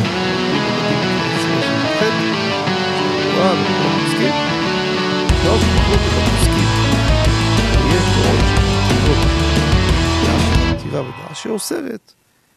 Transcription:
0.04 distorted electric guitar E2 B2 E3, lead electric guitar F#3 F#4
0.37 distorted electric guitar E2 B2 E3
0.53 distorted electric guitar E2 B2 E3, lead electric guitar G#3 G#4
0.70 distorted electric guitar E2 B2 E3
1.02 distorted electric guitar E2 B2 E3, lead electric guitar F#3 F#4
1.19 distorted electric guitar A2 E3 A3, lead electric guitar E3 E4
1.35 distorted electric guitar A2 E3 A3, lead electric guitar E3 E4
1.62 lead electric guitar C#4 C#5
1.67 distorted electric guitar A2 E3 A3
1.82 distorted electric guitar A2 E3 A3, lead electric guitar D#5
1.86 lead electric guitar D#4
1.99 distorted electric guitar A2 E3 A3, lead electric guitar E3 E4
2.18 lead electric guitar E3 E4
2.32 distorted electric guitar A2 E3 A3, lead electric guitar G3 G4
2.50 distorted electric guitar G2 D3 G3
2.66 distorted electric guitar G2 D3 G3, lead electric guitar F#3 F#4
2.98 distorted electric guitar G2 D3 G3
3.15 distorted electric guitar G2 D3 G3, lead electric guitar G3
3.19 lead electric guitar G4
3.32 distorted electric guitar G2 D3 G3
3.65 distorted electric guitar G2 D3 G3, lead electric guitar F#3 F#4
3.81 distorted electric guitar G2 D3 G3, lead electric guitar E3 E4
3.98 distorted electric guitar D3 A3 D4, lead electric guitar E3 E4
4.23 lead electric guitar D4 D5
4.30 distorted electric guitar D3 A3 D4
4.47 distorted electric guitar D3 A3 D4, lead electric guitar E3 E4
4.61 distorted electric guitar D3 A3 D4, lead electric guitar F#3
4.67 lead electric guitar F#4
4.95 distorted electric guitar D3 A3 D4, lead electric guitar F#3
4.99 lead electric guitar F#4
5.11 distorted electric guitar D3 A3 D4
5.28 picked electric bass E1, distorted electric guitar E2 B2 E3, lead electric guitar F#3 F#4, kick, crash
5.45 picked electric bass E1, crash
5.61 picked electric bass E1, distorted electric guitar E2 B2 E3, lead electric guitar F#3, snare, crash
5.65 lead electric guitar F#4
5.75 picked electric bass E1, distorted electric guitar E2 B2 E3, lead electric guitar G#3 G#4, kick, crash
5.93 picked electric bass E1, distorted electric guitar E2 B2 E3, kick, crash
6.09 picked electric bass E1, lead electric guitar G#3, crash
6.14 lead electric guitar G#4
6.25 picked electric bass G#1, distorted electric guitar E2 B2 E3, lead electric guitar F#3, snare, crash
6.30 lead electric guitar F#4
6.42 picked electric bass A1, distorted electric guitar A2 E3 A3, lead electric guitar E3 E4, kick, crash
6.56 picked electric bass A1, distorted electric guitar A2 E3 A3, lead electric guitar E3, crash
6.61 lead electric guitar E4
6.72 picked electric bass A1, crash
6.84 lead electric guitar C#4 C#5
6.90 picked electric bass A1, distorted electric guitar A2 E3 A3, snare, crash
7.08 picked electric bass A1, distorted electric guitar A2 E3 A3, lead electric guitar D#4 D#5, kick, crash
7.23 picked electric bass A1, distorted electric guitar A2 E3 A3, lead electric guitar E3, kick, crash
7.29 lead electric guitar E4
7.40 picked electric bass A1, crash
7.56 picked electric bass G#1, distorted electric guitar A2 E3 A3, lead electric guitar G3 G4, snare, crash
7.74 picked electric bass G1, distorted electric guitar G2 D3 G3, kick, crash
7.90 picked electric bass G1, distorted electric guitar G2 D3 G3, lead electric guitar F#3 F#4, crash
8.07 picked electric bass G1, crash
8.23 picked electric bass G1, distorted electric guitar G2 D3 G3, snare, crash
8.39 picked electric bass G1, distorted electric guitar G2 D3 G3, lead electric guitar G3 G4, kick, crash
8.56 picked electric bass G1, distorted electric guitar G2 D3 G3, kick, crash
8.73 picked electric bass G1, crash
8.89 picked electric bass G1, distorted electric guitar G2 D3 G3, lead electric guitar F#3 F#4, snare, crash
9.06 picked electric bass G1, distorted electric guitar G2 D3 G3, lead electric guitar E3, kick, crash
9.10 lead electric guitar E4
9.22 picked electric bass D2, distorted electric guitar D3 A3 D4, kick, crash
9.39 picked electric bass D2, crash
9.49 lead electric guitar E3 E4
9.55 picked electric bass D2, distorted electric guitar D3 A3 D4, snare, crash
9.71 picked electric bass F#2, distorted electric guitar D3 A3 D4, lead electric guitar F#3 F#4, kick, crash
9.88 picked electric bass E1, distorted electric guitar E2 B2 E3, lead electric guitar E3 E4, kick, crash
10.05 picked electric bass E1, crash
10.21 picked electric bass E1, distorted electric guitar E2 B2 E3, lead electric guitar D#4, snare
10.38 picked electric bass E1, distorted electric guitar E2 B2 E3, snare
10.53 picked electric bass E1, distorted electric guitar E2 B2 E3, lead electric guitar E4, kick, crash

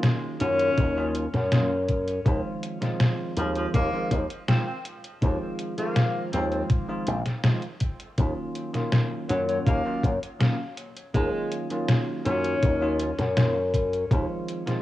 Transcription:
Already playing: tine electric piano D#3 F#3 A#3 C#4 F4
0.03 snare, closed hi-hat
0.40 slap bass F#2, tine electric piano D#3 F#3 A#3 C#4 F4, tenor saxophone C#4, closed hi-hat
0.59 closed hi-hat
0.77 slap bass D#2, kick, closed hi-hat
0.96 tine electric piano D#3 F#3 A#3 C#4 F4
1.15 closed hi-hat
1.34 slap bass F#2, snare, closed hi-hat
1.51 tine electric piano D#3 F#3 A#3 C#4 F4, snare, closed hi-hat
1.89 kick, closed hi-hat
2.08 closed hi-hat
2.25 slap bass D#2, tine electric piano D#3 F3 G#3 C4 F4, kick, closed hi-hat
2.63 closed hi-hat
2.81 tine electric piano D#3 F3 G#3 C4 F4, snare, closed hi-hat
3.00 snare, closed hi-hat
3.37 slap bass D#2, tine electric piano D#3 F3 G#3 C4 F4, tenor saxophone F3, closed hi-hat
3.56 tenor saxophone F3, closed hi-hat
3.74 slap bass D#2, tenor saxophone A#3, kick, closed hi-hat
3.92 tine electric piano D#3 F3 G#3 C4 F4
4.11 slap bass D#2, kick, closed hi-hat
4.30 closed hi-hat
4.48 tine electric piano D#3 F3 G#3 C4 F4, tenor saxophone C4, snare, closed hi-hat
4.67 tenor saxophone C4
4.85 closed hi-hat
5.04 closed hi-hat
5.22 slap bass D#2, tine electric piano D#3 F3 G#3 C4 F4, kick, closed hi-hat
5.59 closed hi-hat
5.78 tine electric piano D#3 F3 G#3 C4 F4, tenor saxophone A#3, closed hi-hat
5.96 snare, closed hi-hat
6.32 slap bass D#2, tine electric piano D#3 F3 G#3 C4 F4, tenor saxophone C4, closed hi-hat
6.52 tenor saxophone C4, closed hi-hat
6.70 kick, closed hi-hat
6.88 tine electric piano D#3 F3 G#3 C4 F4
7.07 slap bass A#1, closed hi-hat
7.26 snare, closed hi-hat
7.44 tine electric piano D#3 F3 G#3 C4 F4, snare, closed hi-hat
7.62 closed hi-hat
7.80 kick, closed hi-hat
8.00 closed hi-hat
8.18 slap bass D#2, tine electric piano D#3 F#3 A#3 C#4 F4, kick, closed hi-hat
8.55 closed hi-hat
8.74 tine electric piano D#3 F#3 A#3 C#4 F4, snare, closed hi-hat
8.92 snare, closed hi-hat
9.29 slap bass F#2, tine electric piano D#3 F#3 A#3 C#4 F4, tenor saxophone F#3, closed hi-hat
9.48 tenor saxophone F#3, closed hi-hat
9.66 slap bass D#2, tenor saxophone A#3, kick, closed hi-hat
9.85 tine electric piano D#3 F#3 A#3 C#4 F4
10.03 slap bass F#2, kick, closed hi-hat
10.23 closed hi-hat
10.39 tine electric piano D#3 F#3 A#3 C#4 F4, snare, closed hi-hat
10.78 closed hi-hat
10.97 closed hi-hat
11.14 slap bass D#2, tine electric piano D#3 F#3 A#3 C#4 F4, tenor saxophone G#3, kick, closed hi-hat
11.52 closed hi-hat
11.70 tine electric piano D#3 F#3 A#3 C#4 F4, closed hi-hat
11.88 snare, closed hi-hat
12.25 slap bass F#2, tine electric piano D#3 F#3 A#3 C#4 F4, tenor saxophone C#4, closed hi-hat
12.44 closed hi-hat
12.63 slap bass D#2, kick, closed hi-hat
12.81 tine electric piano D#3 F#3 A#3 C#4 F4
13.00 closed hi-hat
13.19 slap bass F#2, snare, closed hi-hat
13.36 tine electric piano D#3 F#3 A#3 C#4 F4, snare, closed hi-hat
13.74 kick, closed hi-hat
13.93 closed hi-hat
14.11 slap bass D#2, tine electric piano D#3 F3 G#3 C4 F4, kick, closed hi-hat
14.48 closed hi-hat
14.66 tine electric piano D#3 F3 G#3 C4 F4, snare, closed hi-hat

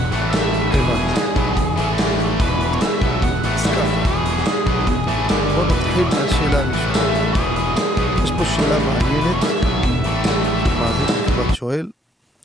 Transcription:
Already playing: picked electric bass E1, lead electric guitar F#5
0.12 picked electric bass A1, distorted electric guitar A2 E3 A3, closed hi-hat
0.30 lead electric guitar E5, closed hi-hat, tambourine
0.34 snare
0.54 closed hi-hat
0.71 picked electric bass E1, distorted electric guitar E2 B2 E3, lead electric guitar G#4, kick, closed hi-hat
0.95 closed hi-hat
1.07 snare
1.15 muted distorted electric guitar stroke, muted overdriven electric guitar stroke, snare, closed hi-hat, tambourine
1.35 picked electric bass B1, distorted electric guitar B2 F#3 B3, kick, closed hi-hat
1.56 picked electric bass E1, distorted electric guitar E2 B2, kick, closed hi-hat
1.76 picked electric bass A1, distorted electric guitar A2 E3 A3, closed hi-hat
1.98 snare, closed hi-hat, tambourine
2.10 snare
2.20 closed hi-hat
2.39 picked electric bass E1, distorted electric guitar E2 B2 E3, lead electric guitar B4, kick, closed hi-hat
2.61 closed hi-hat
2.73 lead electric guitar C#5
2.80 lead electric guitar E5, muted picked electric bass stroke, muted distorted electric guitar stroke, muted overdriven electric guitar stroke, snare, closed hi-hat, tambourine
3.01 picked electric bass B1, distorted electric guitar B2 F#3 B3, kick, closed hi-hat
3.22 picked electric bass E1, distorted electric guitar E2 B2, lead electric guitar F#5, kick, closed hi-hat
3.43 picked electric bass A1, distorted electric guitar A2 E3 A3, closed hi-hat
3.64 lead electric guitar E5, snare, closed hi-hat, tambourine
3.76 snare
3.85 closed hi-hat
4.05 picked electric bass E1, distorted electric guitar E2 B2 E3, lead electric guitar G#4, kick, closed hi-hat
4.26 closed hi-hat
4.37 snare
4.46 muted overdriven electric guitar stroke, muted distorted electric guitar stroke, snare, closed hi-hat, tambourine
4.66 picked electric bass B1, distorted electric guitar B2 F#3 B3, kick, closed hi-hat
4.87 picked electric bass E1, distorted electric guitar E2 B2, kick, closed hi-hat
5.07 picked electric bass A1, distorted electric guitar A2 E3 A3, closed hi-hat
5.27 picked electric bass G1, distorted electric guitar G2 D3 G3, snare, closed hi-hat, tambourine
5.40 snare
5.50 closed hi-hat
5.70 picked electric bass E1, distorted electric guitar E2 B2 E3, lead electric guitar B4, kick, closed hi-hat
5.91 closed hi-hat
5.98 lead electric guitar C#5
6.08 lead electric guitar E5, muted overdriven electric guitar stroke, closed hi-hat, tambourine
6.12 muted distorted electric guitar stroke, snare
6.32 picked electric bass B1, distorted electric guitar B2 F#3 B3, kick, closed hi-hat
6.49 picked electric bass E1, lead electric guitar F#5, kick, closed hi-hat
6.53 distorted electric guitar E2 B2
6.73 picked electric bass A1, distorted electric guitar A2 E3 A3, closed hi-hat
6.90 lead electric guitar E5, closed hi-hat, tambourine
6.95 snare
7.15 closed hi-hat
7.33 picked electric bass E1, distorted electric guitar E2 B2 E3, lead electric guitar G#4, kick, closed hi-hat
7.56 closed hi-hat
7.76 muted overdriven electric guitar stroke, muted distorted electric guitar stroke, snare, closed hi-hat, tambourine
7.97 picked electric bass B1, distorted electric guitar B2 F#3 B3, kick, closed hi-hat
8.17 picked electric bass E1, distorted electric guitar E2 B2, kick, closed hi-hat
8.38 picked electric bass A1, distorted electric guitar A2 E3 A3, closed hi-hat
8.59 snare, closed hi-hat, tambourine
8.71 snare
8.80 closed hi-hat
9.00 picked electric bass E1, distorted electric guitar E2 B2, lead electric guitar B4, kick, closed hi-hat
9.05 distorted electric guitar E3
9.21 closed hi-hat
9.33 lead electric guitar C#5
9.41 lead electric guitar E5, muted overdriven electric guitar stroke, muted distorted electric guitar stroke, snare, closed hi-hat, tambourine
9.62 picked electric bass B1, distorted electric guitar B2 F#3 B3, kick, closed hi-hat
9.83 picked electric bass E1, distorted electric guitar E2 B2, lead electric guitar E5, kick, closed hi-hat
10.04 picked electric bass A1, distorted electric guitar A2 E3 A3, closed hi-hat
10.24 snare, closed hi-hat, tambourine
10.44 lead electric guitar E5, closed hi-hat
10.65 picked electric bass E1, distorted electric guitar E2 B2 E3, kick, closed hi-hat
10.86 closed hi-hat
10.99 snare
11.08 muted distorted electric guitar stroke, muted overdriven electric guitar stroke, snare, closed hi-hat, tambourine
11.27 picked electric bass B1, distorted electric guitar B2 F#3 B3, kick, closed hi-hat
11.49 picked electric bass E1, distorted electric guitar E2 B2, kick, closed hi-hat

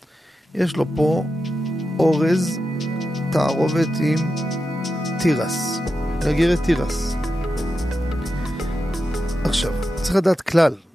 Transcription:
0.42 analog synth pad C#3 F#3 A3 E4, synth texture B3 B4, shaker
0.77 shaker
0.97 shaker
1.11 shaker
1.45 shaker
1.65 shaker
1.79 shaker
2.13 shaker
2.33 shaker
2.47 shaker
2.81 shaker
3.01 shaker
3.15 shaker
3.49 shaker
3.69 shaker
3.83 shaker
4.17 shaker
4.37 shaker
4.51 shaker
4.85 shaker
5.05 shaker
5.19 shaker
5.53 shaker
5.73 shaker
5.85 analog synth bass E1, analog synth pad D3 G#3 B3, felt piano F#3 B3 D4 E4, shaker
5.89 felt piano G#4
6.21 synth pluck B4, shaker
6.42 synth pluck G#4, shaker
6.56 shaker
6.76 synth pluck E4
6.90 synth pluck G#4, shaker
7.10 shaker
7.24 synth pluck E4, shaker
7.44 synth pluck G#4
7.56 felt piano F#3 B3 D4 E4, shaker
7.60 felt piano G#4
7.78 analog synth bass B1, shaker
7.91 synth pluck B4, shaker
8.11 synth pluck G#4
8.26 analog synth bass F#1, shaker
8.45 synth pluck E4, shaker
8.58 analog synth bass E1, felt piano F#3 B3 D4 E4, analog synth pad D4, synth pluck G#4, shaker
8.62 felt piano G#4
8.94 synth pluck E4, shaker
9.14 synth pluck G#4, shaker
9.29 shaker
9.62 synth pluck B4, shaker
9.83 synth pluck G#4, shaker
9.97 analog synth bass E1, shaker

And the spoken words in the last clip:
יש לו פה אורז תערובת עם תירס, גרגירי תירס. עכשיו, צריך לדעת כלל,